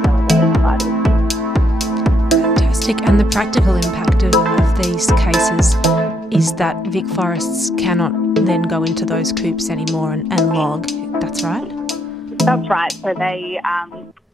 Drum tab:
HH |--o---o---o---o-|--o---o---o---o-|--o---o---o--oo-|--o---o---o---o-|
BD |o---o---o---o---|o---o---o---o---|o---o---o---o---|----------------|

HH |--o---o---o---o-|--o---o---o---o-|--o---o---------|
BD |----------------|----------------|----------------|